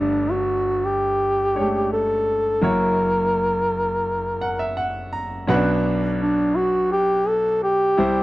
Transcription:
0.00 2.23 G1 medium
0.00 2.23 G2 medium
0.00 1.52 G3 medium
0.00 1.51 A3 medium
0.00 0.33 D4 medium
0.00 1.51 D4 medium
0.00 1.52 D5 medium
0.31 0.87 F#4 medium
0.85 1.92 G4 loud
1.55 1.62 G#3 soft
1.55 2.63 D4 soft
1.55 2.63 G4 soft
1.55 2.62 C#5 medium
1.61 2.66 A3 soft
1.92 2.65 A4 loud
2.61 5.44 F#1 medium
2.61 5.44 F#2 medium
2.61 5.44 A#3 medium
2.61 5.44 E4 medium
2.61 5.45 F#4 medium
2.61 4.77 A#4 loud
2.61 5.45 C#5 medium
4.41 4.58 F#5 medium
4.59 4.76 E5 medium
4.77 5.10 F#5 medium
5.13 5.46 A#5 medium
5.47 7.95 B1 medium
5.47 7.95 B2 medium
5.47 5.54 C#4 medium
5.47 7.95 B4 medium
5.47 7.94 F#5 medium
5.54 7.97 D4 medium
6.21 6.58 D4 medium
6.56 6.91 F#4 loud
6.92 7.29 G4 loud
7.28 7.63 A4 loud
7.63 8.22 G4 loud
7.97 8.22 C2 medium
7.97 8.22 C3 medium
7.97 8.22 G3 medium
7.97 8.22 E4 medium
7.97 8.22 C5 medium

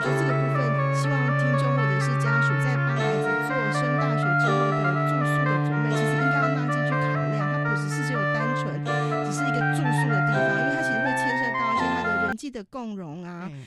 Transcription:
0.01 2.94 A3 soft
0.01 2.95 E4 medium
0.01 2.96 G4 soft
0.05 3.02 C#3 medium
0.05 2.97 C#3 soft
0.05 0.32 A4 medium
0.30 0.57 E5 loud
0.55 0.80 D5 medium
0.79 1.03 C#5 medium
1.04 1.31 A4 medium
1.29 1.55 D5 loud
1.54 1.77 C#5 medium
1.77 2.03 A4 medium
2.01 2.25 G4 medium
2.25 2.52 A#4 loud
2.50 2.77 A4 medium
2.76 2.91 F4 medium
2.89 2.99 G4 medium
2.97 8.88 D3 medium
2.97 4.42 A3 medium
2.97 4.42 D4 soft
2.97 4.43 F4 soft
2.97 3.11 A4 medium
3.01 8.84 D3 medium
3.25 3.49 A#4 loud
3.50 3.74 C5 medium
3.74 4.00 D5 loud
3.99 4.25 E5 medium
4.23 4.50 F5 medium
4.44 5.89 A#3 medium
4.44 5.89 D4 soft
4.44 5.90 G4 medium
4.48 4.71 D5 medium
4.72 4.84 E5 loud
4.84 4.90 F5 loud
4.96 5.23 E5 medium
5.21 5.45 D5 medium
5.46 5.57 C5 medium
5.72 5.97 A#4 medium
5.91 8.82 A3 soft
5.91 8.83 D4 soft
5.91 8.84 F4 medium
5.96 6.21 A4 medium
6.20 6.42 F5 loud
6.43 6.54 E5 loud
6.69 6.91 D5 loud
6.92 7.17 C5 medium
7.16 7.42 E5 loud
7.41 7.64 D5 medium
7.65 7.76 A#4 medium
7.91 8.17 A4 medium
8.15 8.39 D5 loud
8.40 8.64 C5 medium
8.86 10.36 D3 medium
8.86 10.30 D3 medium
8.86 10.29 A#3 soft
8.86 10.30 F4 medium
8.86 8.99 D5 medium
9.11 9.22 E5 medium
9.38 9.60 F5 medium
9.61 9.72 G5 loud
9.85 9.97 A5 medium
9.98 10.03 A#5 medium
10.10 10.34 F5 medium
10.32 11.76 C3 medium
10.32 11.80 C3 medium
10.32 11.74 C4 medium
10.32 11.75 E4 soft
10.32 11.08 G5 loud
11.06 11.32 A5 loud
11.30 11.54 A#5 medium
11.54 11.81 C6 loud
11.76 12.32 C4 soft
11.76 12.32 F4 soft
11.80 12.32 F2 medium
11.80 12.03 A5 medium
12.04 12.28 F5 medium
12.29 12.32 G5 medium

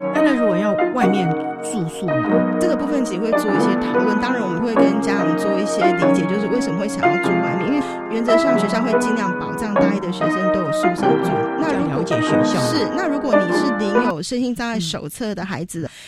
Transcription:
0.00 2.29 D#2 soft
0.00 2.29 D#3 soft
0.00 2.26 F#3 soft
0.00 0.13 C#4 medium
0.00 0.17 C#5 medium
0.15 0.78 D#4 medium
0.15 0.82 D#5 medium
0.78 0.86 F4 medium
0.78 0.83 F5 medium
1.00 2.28 C#3 soft
1.00 2.30 A#3 soft
1.00 2.09 D#4 soft
1.00 2.06 F#4 medium
1.00 2.05 F#5 medium
2.08 3.31 D#4 medium
2.08 3.37 D#5 medium
2.24 3.51 G#2 soft
2.24 3.53 F#3 soft
2.31 3.55 A#3 soft
2.31 3.56 B3 soft
3.32 3.92 D4 medium
3.32 3.91 D5 medium
3.48 4.75 G2 medium
3.48 4.77 D3 soft
3.54 4.78 E3 soft
3.54 4.76 F3 soft
3.54 4.80 A3 soft
3.60 3.95 B3 medium
3.94 4.74 B3 medium
3.94 4.73 B4 medium
4.76 7.23 F#2 medium
4.76 5.98 C#3 soft
4.76 7.23 F3 soft
4.76 7.24 A#3 medium
4.76 4.88 C#4 medium
4.76 4.86 C#5 medium
5.19 5.78 D#4 medium
5.19 5.83 D#5 medium
5.81 6.01 F4 medium
5.81 6.00 F5 medium
5.99 7.23 C#3 soft
5.99 7.24 D#3 soft
5.99 7.24 F#3 soft
5.99 7.07 C#5 medium
6.04 7.01 C#4 medium
7.03 8.26 F4 medium
7.03 8.25 F5 medium
7.23 8.49 F2 medium
7.23 8.49 C3 soft
7.23 8.50 F3 soft
7.23 8.50 G#3 medium
8.28 8.90 E4 medium
8.28 8.94 E5 medium
8.45 9.75 E2 soft
8.45 9.77 D3 soft
8.52 9.76 F#3 soft
8.52 9.80 G#3 soft
8.93 9.74 B3 medium
8.93 9.80 B4 medium
9.76 11.03 D#2 soft
9.76 11.04 D#3 soft
9.76 11.04 F#3 soft
9.76 9.87 C#4 medium
9.76 9.86 C#5 medium
10.21 10.80 D#4 medium
10.21 10.86 D#5 medium
10.83 10.89 F4 medium
10.83 10.88 F5 medium
10.98 12.27 C2 medium
10.98 12.29 C3 soft
11.03 12.31 E3 soft
11.03 12.06 G4 medium
11.03 12.06 G5 medium
11.08 12.33 A#3 medium
12.11 13.32 D#4 medium
12.11 13.39 D#5 medium
12.27 13.52 F2 medium
12.27 13.53 D#3 soft
12.27 13.52 G#3 soft
12.32 13.55 B3 medium
13.33 13.54 D4 medium
13.33 13.96 D5 medium
13.49 14.11 A#2 soft
13.49 14.11 F3 soft
13.54 14.11 G#3 soft
13.54 14.11 D4 medium
13.95 14.11 B3 medium
13.95 14.11 B4 medium

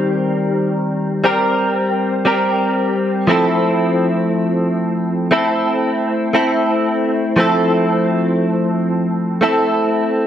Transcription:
0.00 1.24 D#3 medium
0.00 1.23 G3 loud
0.00 1.24 C4 loud
0.00 1.24 G4 medium
0.00 1.25 A#4 loud
1.24 2.24 G3 medium
1.24 2.25 C4 medium
1.24 2.25 G4 medium
1.24 2.26 A#4 medium
2.25 3.28 G3 medium
2.25 3.29 C4 medium
2.25 3.28 G4 medium
2.25 3.29 A#4 medium
3.27 5.35 F3 loud
3.27 5.31 A3 loud
3.27 5.31 C4 loud
3.27 5.32 E4 loud
3.27 5.33 A4 loud
5.31 6.33 A3 medium
5.31 6.34 C4 medium
5.31 6.34 E4 medium
5.31 6.35 A4 medium
6.33 7.37 A3 medium
6.33 7.38 C4 medium
6.33 7.39 E4 medium
6.33 7.39 A4 medium
7.36 9.46 F3 medium
7.36 9.41 A3 medium
7.36 9.42 C4 loud
7.36 9.42 E4 medium
7.36 9.43 A4 loud
9.41 10.27 A3 medium
9.41 10.27 C4 medium
9.41 10.27 E4 medium
9.41 10.27 A4 medium

